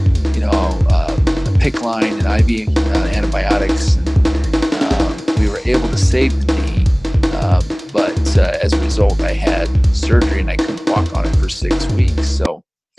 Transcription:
0.00 0.17 F#2 medium
0.06 kick loud
0.15 0.73 C#2 loud
0.15 ride medium
0.25 snare soft
0.34 ride medium
0.52 snare loud
0.52 ride loud
0.62 snare soft
0.71 1.17 F#1 medium
0.71 ride medium
0.81 kick loud
0.90 kick loud
0.90 ride medium
1.09 snare soft
1.09 ride medium
1.18 1.44 F#1 loud
1.18 kick loud
1.27 snare loud
1.27 ride medium
1.37 snare soft
1.46 1.63 F#2 medium
1.46 ride medium
1.55 kick loud
1.64 ride loud
1.74 snare soft
1.83 ride medium
1.93 ride soft
2.02 snare loud
2.02 ride medium
2.11 snare medium
2.20 2.37 C#2 loud
2.20 ride medium
2.30 snare soft
2.39 2.48 C#2 loud
2.39 kick loud
2.39 ride medium
2.48 ride soft
2.57 ride medium
2.67 2.93 C#2 loud
2.76 snare loud
2.76 ride medium
2.86 snare soft
2.95 3.12 G#1 medium
2.95 snare loud
2.95 ride medium
3.05 snare soft
3.13 3.71 G#1 loud
3.13 ride loud
3.23 snare soft
3.32 ride medium
3.51 snare loud
3.51 ride loud
3.60 snare soft
3.69 4.15 C#2 medium
3.69 snare loud
3.69 ride medium
3.88 kick loud
3.88 ride medium
4.07 snare soft
4.07 ride medium
4.16 4.42 C#2 loud
4.16 kick loud
4.25 snare loud
4.25 ride medium
4.35 snare soft
4.44 4.61 G#1 medium
4.44 ride medium
4.54 snare loud
4.54 ride medium
4.63 snare loud
4.63 ride medium
4.72 snare loud
4.72 ride medium
4.81 snare loud
4.81 ride medium
4.91 4.99 G#1 loud
4.91 snare loud
4.91 ride medium
5.00 5.08 G#1 loud
5.00 snare loud
5.00 ride medium
5.10 snare soft
5.18 ride medium
5.28 snare loud
5.28 ride medium
5.37 5.46 F#1 loud
5.37 kick loud
5.37 crash medium
5.37 ride medium
5.47 ride soft
5.56 ride medium
5.65 5.91 F#1 loud
5.74 snare loud
5.74 ride medium
5.84 snare soft
5.93 6.13 F#2 medium
5.93 ride medium
6.03 kick loud
6.11 6.69 C#2 loud
6.11 ride medium
6.21 snare soft
6.30 ride medium
6.49 snare loud
6.49 ride medium
6.58 snare soft
6.67 7.13 F#1 medium
6.67 ride medium
6.77 kick loud
6.86 kick loud
6.86 ride medium
7.05 snare soft
7.05 ride medium
7.14 7.41 F#1 loud
7.14 kick loud
7.23 snare loud
7.23 ride medium
7.33 snare soft
7.42 7.59 F#2 medium
7.42 ride medium
7.52 kick loud
7.61 ride medium
7.70 snare soft
7.79 ride medium
7.89 ride soft
7.98 snare loud
7.98 ride loud
8.08 snare medium
8.16 8.33 C#2 loud
8.16 ride medium
8.26 snare soft
8.35 8.44 C#2 loud
8.35 kick loud
8.35 ride medium
8.45 ride soft
8.54 ride medium
8.63 8.90 C#2 loud
8.72 snare loud
8.72 ride medium
8.82 snare soft
8.91 9.08 G#1 medium
8.91 ride medium
9.01 kick loud
9.10 9.67 G#1 loud
9.10 ride medium
9.19 snare soft
9.28 ride medium
9.47 snare loud
9.47 ride medium
9.57 snare soft
9.65 10.11 C#2 medium
9.65 ride medium
9.75 kick loud
9.84 kick loud
9.84 ride medium
10.03 snare soft
10.03 ride medium
10.12 10.39 C#2 loud
10.12 kick loud
10.22 snare loud
10.22 ride medium
10.31 snare soft
10.40 10.57 G#1 medium
10.59 snare loud
10.59 ride medium
10.69 snare soft
10.77 ride medium
10.87 snare loud
10.87 ride medium
10.96 11.05 E2 loud
10.96 snare soft
11.06 ride medium
11.15 11.32 G#1 loud
11.15 ride medium
11.25 snare soft
11.33 11.42 F#1 loud
11.33 kick loud
11.33 ride medium
11.43 ride soft
11.52 ride medium
11.62 11.88 F#1 loud
11.71 snare loud
11.71 ride medium
11.80 snare soft
11.89 12.09 F#2 medium
11.89 ride medium
11.99 kick loud
12.08 12.46 C#2 loud
12.08 ride medium
12.18 snare medium
12.27 ride medium

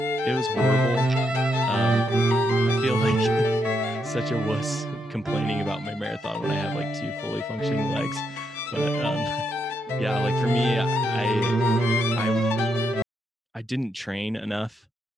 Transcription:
0.00 0.59 A4 loud
0.00 0.20 F5 loud
0.18 0.38 G5 loud
0.37 0.56 A5 loud
0.56 0.90 C3 loud
0.56 0.64 A4 medium
0.56 0.97 C5 loud
0.56 0.95 E5 loud
0.76 0.84 A4 medium
0.94 1.29 C3 loud
0.94 1.03 A4 medium
0.94 1.72 E5 loud
0.94 1.04 A5 loud
1.14 1.22 A4 medium
1.14 1.23 F5 loud
1.33 1.67 C3 loud
1.33 1.42 A4 medium
1.33 1.42 G5 loud
1.53 1.61 A4 medium
1.53 1.65 A5 loud
1.63 1.76 A#5 loud
1.72 2.06 A#2 loud
1.72 1.80 G4 medium
1.72 2.10 D5 loud
1.72 2.10 G5 loud
1.92 1.99 G4 loud
2.10 2.44 A#2 loud
2.10 2.89 G4 loud
2.10 2.18 G4 loud
2.10 2.33 D6 loud
2.30 2.37 G4 medium
2.30 2.51 A#5 loud
2.48 2.82 A#2 loud
2.48 2.57 G4 medium
2.48 2.68 C6 loud
2.69 2.76 G4 medium
2.69 2.78 D6 loud
2.79 2.89 E6 loud
2.87 3.27 A2 loud
2.87 3.67 A4 loud
2.87 3.23 A4 loud
2.87 3.15 C#6 loud
3.16 3.26 A5 loud
3.24 3.66 A#2 loud
3.24 3.64 G4 medium
3.24 3.46 G5 loud
3.45 3.63 D5 loud
3.64 4.06 A2 medium
3.64 4.07 G4 medium
3.64 4.04 C#5 medium
3.64 3.85 E5 loud
3.84 3.96 F5 loud
3.95 4.03 E5 medium
4.04 5.06 D3 medium
4.04 4.44 F4 medium
4.04 5.04 D5 medium
4.04 4.47 E5 medium
4.45 5.04 F4 medium
4.45 4.85 D5 medium
5.26 5.59 D3 medium
5.26 5.44 F4 medium
5.26 5.45 D5 loud
5.26 5.67 G5 medium
5.46 5.65 F5 medium
5.66 6.03 F5 medium
5.66 5.74 A5 medium
5.85 5.92 F5 loud
6.04 6.42 E5 medium
6.04 6.12 G5 medium
6.24 6.27 A5 loud
6.35 6.38 A#5 medium
6.41 6.74 D3 medium
6.41 6.61 G4 medium
6.41 7.19 D5 medium
6.41 6.64 A5 loud
6.63 6.74 G5 loud
6.72 6.82 F5 medium
6.81 7.20 E5 loud
7.19 7.59 A#4 medium
7.19 7.41 D5 loud
7.40 7.58 E5 loud
7.58 7.92 C#3 medium
7.58 7.99 A4 medium
7.58 7.77 A4 medium
7.58 7.79 E5 medium
7.78 7.99 A5 loud
7.97 8.75 E5 medium
7.97 8.15 C#6 loud
8.16 8.24 A5 loud
8.36 8.44 C#6 loud
8.55 8.65 D6 loud
8.67 8.70 E6 loud
8.74 9.06 D3 loud
8.74 8.93 A4 medium
8.74 9.50 D5 loud
8.74 8.95 D6 loud
8.94 9.03 C6 loud
9.05 9.08 A#5 loud
9.14 9.53 A5 loud
9.51 9.90 A4 medium
9.51 9.70 G5 loud
9.70 9.78 A5 loud
9.89 11.05 C3 loud
9.89 11.00 A4 medium
9.89 10.25 C5 medium
9.89 9.97 E5 loud
10.08 10.29 G5 loud
10.26 11.02 A4 loud
10.26 10.46 A5 loud
10.46 10.65 F5 loud
10.64 10.84 G5 loud
10.84 10.98 A5 loud
10.96 11.05 A#5 loud
11.03 12.19 A#2 loud
11.03 12.15 G4 loud
11.03 11.79 A#4 loud
11.03 11.23 G5 loud
11.24 11.32 A#5 loud
11.42 11.50 D6 loud
11.61 11.80 A#5 loud
11.80 12.18 D5 loud
11.80 12.02 C6 loud
12.01 12.13 D6 loud
12.12 12.18 E6 loud
12.18 12.59 A2 loud
12.18 12.54 E4 loud
12.18 12.57 C#5 loud
12.18 12.27 C#6 loud
12.51 12.54 A5 loud
12.57 12.96 A#2 loud
12.57 13.02 G4 loud
12.57 12.95 D5 loud
12.57 12.66 G5 loud
12.76 12.95 D5 loud
12.96 13.02 A2 medium
12.96 13.02 C#5 loud
12.96 13.02 E5 loud

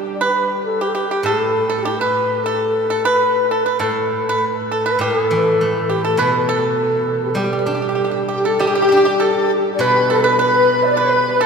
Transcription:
0.00 0.81 G3 soft
0.00 0.52 D4 soft
0.14 0.24 D5 medium
0.21 0.77 B4 medium
0.21 0.65 B4 medium
0.65 0.83 A4 medium
0.81 0.93 G4 medium
0.81 0.90 G4 medium
0.89 0.97 A4 medium
0.95 1.09 G4 medium
0.95 1.10 G4 medium
1.10 1.26 G4 medium
1.10 1.25 G4 medium
1.23 3.04 A2 soft
1.23 1.84 A4 medium
1.23 1.66 A4 medium
1.70 1.83 A4 medium
1.83 1.87 D4 soft
1.83 1.85 G4 medium
1.83 1.99 G4 medium
1.88 1.92 E4 soft
1.93 1.95 G4 soft
1.93 1.98 A4 soft
1.99 2.46 B4 medium
1.99 2.42 B4 medium
2.44 3.07 A4 medium
2.44 2.87 A4 medium
2.90 3.04 A4 medium
3.05 3.47 B4 medium
3.05 3.52 B4 medium
3.51 3.66 A4 medium
3.51 3.65 A4 medium
3.64 3.80 B4 medium
3.79 4.97 A2 soft
3.79 4.26 A4 medium
3.79 4.41 A4 medium
4.29 4.44 B4 medium
4.72 4.85 A4 medium
4.72 4.89 A4 medium
4.86 5.00 B4 medium
4.86 5.01 B4 medium
4.99 6.18 A2 soft
4.99 5.26 G4 medium
4.99 5.92 A4 medium
5.26 5.86 A4 medium
5.31 6.49 E3 soft
5.61 6.79 A3 soft
5.89 6.03 G4 medium
5.89 6.05 G4 medium
6.05 6.18 A4 medium
6.05 6.21 A4 medium
6.17 7.98 B2 soft
6.17 6.46 B4 medium
6.17 6.42 B4 medium
6.42 6.50 B4 medium
6.49 7.33 A4 medium
6.49 7.23 A4 medium
7.25 7.32 G4 medium
7.30 7.41 A4 medium
7.35 8.58 G3 soft
7.35 7.43 G4 soft
7.39 8.30 G4 medium
7.44 7.51 G4 soft
7.53 7.58 G4 soft
7.59 7.65 G4 soft
7.66 8.89 D4 soft
7.66 7.73 G4 soft
7.75 7.81 G4 soft
7.82 7.88 G4 soft
7.89 7.94 G4 soft
7.95 8.03 G4 soft
8.04 8.10 G4 soft
8.11 8.19 G4 soft
8.28 8.43 G4 medium
8.28 8.49 G4 medium
8.28 8.59 G4 medium
8.28 8.46 G4 medium
8.45 8.62 A4 medium
8.45 8.59 A4 medium
8.45 8.61 A4 medium
8.59 10.40 G3 medium
8.59 9.47 G4 medium
8.59 8.66 G4 medium
8.59 9.23 G4 medium
8.59 9.48 G4 medium
8.67 8.74 G4 medium
8.75 8.81 G4 medium
8.82 8.88 G4 medium
8.89 10.12 D4 soft
8.89 8.96 G4 medium
8.97 9.04 G4 medium
9.05 9.12 G4 medium
9.20 9.48 A4 medium
9.20 9.51 A4 medium
9.74 9.83 D5 medium
9.79 11.46 B2 medium
9.79 10.36 B4 medium
9.79 10.08 B4 medium
9.79 10.12 B4 medium
9.79 10.13 B4 medium
10.10 10.23 A4 medium
10.10 10.42 A4 medium
10.10 10.28 A4 medium
10.24 10.38 B4 medium
10.24 10.41 B4 medium
10.39 10.94 B4 medium
10.39 10.84 B4 medium
10.39 10.86 B4 medium
10.83 10.89 D5 medium
10.83 10.91 D5 medium
10.83 10.87 E5 medium
10.87 10.92 B4 medium
10.87 10.97 D5 loud
10.92 11.00 D5 medium
10.97 11.38 B4 medium
10.97 11.42 B4 medium
10.97 11.44 B4 medium
11.41 11.46 A4 medium

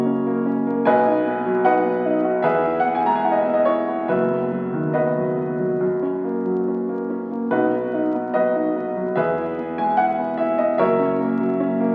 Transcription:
0.00 0.88 C#3 soft
0.00 0.88 F#3 soft
0.00 0.27 A#3 medium
0.00 0.06 C#4 medium
0.00 0.42 F#4 medium
0.00 0.42 A#4 medium
0.00 0.45 C#5 loud
0.00 0.87 D#5 medium
0.06 0.38 C#4 medium
0.27 0.58 A#3 medium
0.46 0.78 C#4 medium
0.67 0.87 A#3 medium
0.85 2.40 B1 medium
0.85 1.61 B4 medium
0.85 1.61 D#5 medium
0.85 1.65 G#5 loud
1.07 1.38 D#4 medium
1.27 1.58 B3 medium
1.46 1.77 F#3 medium
1.65 1.97 D#4 medium
1.65 2.40 B4 medium
1.65 2.40 D#5 medium
1.65 2.44 F#5 loud
1.85 2.16 B3 medium
2.05 2.36 D#4 medium
2.24 2.44 F#4 medium
2.42 4.05 E2 medium
2.42 2.78 G#4 medium
2.42 2.78 B4 medium
2.42 2.79 E5 loud
2.65 2.97 E4 medium
2.80 2.96 F#5 loud
2.85 3.17 B3 medium
2.95 3.07 G#5 medium
3.04 3.37 G#3 medium
3.04 3.16 A#5 medium
3.16 3.25 G#5 medium
3.24 3.58 E4 medium
3.24 3.33 F#5 medium
3.32 3.42 D#5 medium
3.42 3.54 E5 medium
3.47 3.79 B3 soft
3.54 3.66 D#5 medium
3.65 4.00 E4 medium
3.65 4.08 C#5 medium
3.88 4.09 B3 medium
4.08 5.77 F#1 medium
4.08 5.77 F#2 medium
4.08 4.91 B4 medium
4.08 4.95 E5 medium
4.30 4.65 B3 medium
4.52 4.86 F#3 medium
4.73 5.08 D#3 soft
4.93 5.29 B3 medium
4.93 7.06 F#4 medium
4.93 7.06 B4 medium
4.93 7.10 D#5 medium
5.16 5.51 F#3 soft
5.37 5.72 B3 soft
5.59 5.81 F#3 soft
5.81 7.48 F#2 medium
6.02 6.37 C#4 soft
6.24 6.59 A#3 soft
6.46 6.80 F#3 soft
6.68 7.02 C#4 soft
6.89 7.23 A#3 soft
7.10 7.44 C#4 soft
7.31 7.52 A#3 soft
7.51 9.13 B1 soft
7.51 9.13 B2 medium
7.51 7.92 D#4 medium
7.51 8.31 F#4 medium
7.51 8.34 B4 medium
7.73 8.06 B3 soft
7.94 8.27 D#4 medium
8.15 8.48 B3 soft
8.34 8.68 F#3 medium
8.34 9.13 F#4 medium
8.34 9.14 B4 medium
8.34 9.17 D#5 medium
8.55 8.88 D#4 soft
8.76 9.09 B3 soft
8.97 9.17 F#3 soft
9.15 10.76 E2 medium
9.15 9.74 G#4 medium
9.15 9.74 B4 medium
9.15 9.78 E5 medium
9.38 9.70 E4 medium
9.59 9.91 B3 soft
9.78 10.11 G#3 soft
9.78 9.98 G#5 medium
9.97 10.31 E4 soft
9.97 10.39 F#5 loud
10.19 10.51 B3 medium
10.38 10.72 E4 medium
10.38 10.59 E5 medium
10.58 10.80 B3 soft
10.58 10.79 D#5 medium
10.78 11.94 F#1 medium
10.78 11.94 F#2 medium
10.78 11.94 A#4 medium
10.78 11.94 C#5 medium
10.78 11.94 E5 loud
10.99 11.32 C#4 medium
11.19 11.52 A#3 medium
11.40 11.73 F#3 medium
11.60 11.94 C#4 medium
11.80 11.94 A#3 medium

